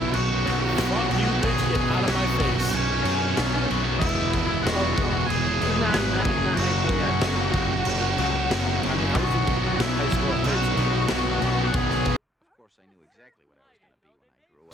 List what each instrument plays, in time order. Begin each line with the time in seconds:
Already playing: fingered electric bass B1, distorted electric guitar B2 C#4, overdriven electric guitar B2, lead electric guitar E4 E5
0.00 distorted electric guitar F#3 B3
0.14 fingered electric bass B1, lead electric guitar F#4 F#5, crash
0.30 distorted electric guitar F#3 B3 C#4
0.46 fingered electric bass B1, distorted electric guitar B2 F#3 B3 C#4, overdriven electric guitar F#4, crash
0.61 distorted electric guitar B3 C#4, muted overdriven electric guitar stroke
0.66 distorted electric guitar F#3
0.77 fingered electric bass B1, distorted electric guitar B2 F#3 B3 C#4, overdriven electric guitar F#4, snare, crash
0.94 distorted electric guitar F#3 B3 C#4
1.09 fingered electric bass B1, overdriven electric guitar F#3 B3 C#4 F#4, crash
1.25 distorted electric guitar F#3 B3 C#4, overdriven electric guitar F#4
1.42 fingered electric bass B1, distorted electric guitar B2 F#3 B3 C#4, overdriven electric guitar F#4, lead electric guitar G#4 G#5, kick, crash
1.59 snare
1.75 distorted electric guitar B2 F#3 B3 C#4, fingered electric bass B2, kick, crash
1.89 distorted electric guitar B3 C#4, overdriven electric guitar F#4
1.94 distorted electric guitar F#3
2.07 fingered electric bass B1, distorted electric guitar B2 F#3 B3 C#4, overdriven electric guitar F#4, lead electric guitar F#4 F#5, snare, crash
2.20 overdriven electric guitar B3 C#4 F#4
2.38 fingered electric bass B1, distorted electric guitar B2 F#3, overdriven electric guitar B3 F#4, kick, crash
2.42 distorted electric guitar B3 C#4
2.56 distorted electric guitar F#3 B3 C#4, muted overdriven electric guitar stroke
2.72 fingered electric bass B1, lead electric guitar C#4 C#5, crash
2.88 distorted electric guitar F#3 B3 C#4
3.02 fingered electric bass F#2, distorted electric guitar B2 F#3 B3 C#4, overdriven electric guitar F#4, crash
3.19 distorted electric guitar F#3 B3 C#4, muted overdriven electric guitar stroke
3.36 fingered electric bass B1, distorted electric guitar B2 F#3 B3 C#4, overdriven electric guitar F#4, snare, crash
3.51 distorted electric guitar F#3 B3 C#4
3.68 fingered electric bass B1, overdriven electric guitar F#3 B3 C#4 F#4, crash
3.82 distorted electric guitar F#3 B3 C#4, overdriven electric guitar F#4
3.99 fingered electric bass E1, distorted electric guitar E3 G#3 B3 E4, lead electric guitar E4 E5, kick, crash
4.32 fingered electric bass E1, distorted electric guitar E3 G#3 B3 E4, kick, crash
4.47 distorted electric guitar G#3 B3 E4
4.63 fingered electric bass E1, distorted electric guitar E3 G#3 B3, lead electric guitar F#4 F#5, crash
4.67 distorted electric guitar E4, snare
4.81 overdriven electric guitar G#3 B3 E4
4.96 fingered electric bass E1, distorted electric guitar E3 G#3 B3 E4, kick, crash
5.11 distorted electric guitar G#3 B3 E4, muted overdriven electric guitar stroke
5.26 fingered electric bass E1, lead electric guitar G#4 G#5, crash
5.43 distorted electric guitar G#3 B3 E4
5.59 fingered electric bass E1, distorted electric guitar E3 G#3 B3 E4, crash
5.76 distorted electric guitar G#3 B3 E4, muted overdriven electric guitar stroke
5.90 fingered electric bass G#1, distorted electric guitar E3 G#3, lead electric guitar B5, crash
5.94 distorted electric guitar B3 E4, lead electric guitar B4, snare
6.08 distorted electric guitar G#3 B3 E4
6.21 distorted electric guitar F#2 C#3, lead electric guitar G#5
6.25 fingered electric bass F#1, distorted electric guitar F#3 A#3 C#4, lead electric guitar G#4, kick, crash
6.39 distorted electric guitar F#3 A#3 C#4
6.54 fingered electric bass F#1, distorted electric guitar F#2 C#3 F#3, lead electric guitar F#4 F#5, crash
6.58 distorted electric guitar A#3 C#4
6.85 distorted electric guitar C#3 F#3, lead electric guitar F#4 F#5
6.89 fingered electric bass F#2, distorted electric guitar A#3 C#4, kick, crash
7.03 distorted electric guitar A#3 C#4
7.07 distorted electric guitar F#3
7.19 fingered electric bass F#1, distorted electric guitar F#2 C#3 F#3 A#3 C#4, snare, crash
7.37 overdriven electric guitar F#3 A#3 C#4
7.52 fingered electric bass F#1, distorted electric guitar C#3 F#3 A#3 C#4, kick, crash
7.68 distorted electric guitar F#3 A#3 C#4, muted overdriven electric guitar stroke
7.85 fingered electric bass F#1, crash
8.01 distorted electric guitar F#3 A#3 C#4
8.15 fingered electric bass C#2, distorted electric guitar C#3 F#3 A#3 C#4, crash
8.32 distorted electric guitar F#3 A#3 C#4, muted overdriven electric guitar stroke
8.49 fingered electric bass F#1, distorted electric guitar F#2 C#3 F#3 A#3 C#4, snare, crash
8.67 distorted electric guitar F#3 A#3 C#4
8.82 fingered electric bass F#1, overdriven electric guitar C#3 F#3 A#3 C#4, crash
8.98 distorted electric guitar F#3 A#3 C#4
9.14 fingered electric bass B1, distorted electric guitar B2 F#3 B3 C#4, lead electric guitar F#4 F#5, kick, crash
9.47 fingered electric bass B1, distorted electric guitar B2 F#3 B3 C#4, kick, crash
9.61 distorted electric guitar F#3 B3 C#4
9.78 fingered electric bass B1, distorted electric guitar B2 F#3 B3 C#4, lead electric guitar E4 E5, snare, crash
9.96 overdriven electric guitar F#3 B3 C#4
10.12 fingered electric bass B1, distorted electric guitar B2 F#3 B3 C#4, kick, crash
10.28 distorted electric guitar F#3 B3 C#4, muted overdriven electric guitar stroke
10.44 fingered electric bass B1, distorted electric guitar B2 F#3 B3, lead electric guitar F#4 F#5, crash
10.59 distorted electric guitar B3 C#4
10.63 distorted electric guitar F#3
10.75 fingered electric bass B1, distorted electric guitar B2 F#3 B3, crash
10.79 distorted electric guitar C#4
10.91 distorted electric guitar F#3 B3 C#4, muted overdriven electric guitar stroke
11.08 fingered electric bass B1, distorted electric guitar B2 F#3 B3 C#4, snare, crash
11.24 distorted electric guitar F#3 B3 C#4
11.40 fingered electric bass B1, overdriven electric guitar B2 F#3 B3 C#4, crash
11.56 distorted electric guitar F#3 B3 C#4
11.67 lead electric guitar F#5
11.72 fingered electric bass B1, distorted electric guitar B2 F#3 B3 C#4, lead electric guitar G#4 G#5, kick, crash
11.90 snare
12.04 distorted electric guitar B2 F#3 B3 C#4, fingered electric bass B2, kick, crash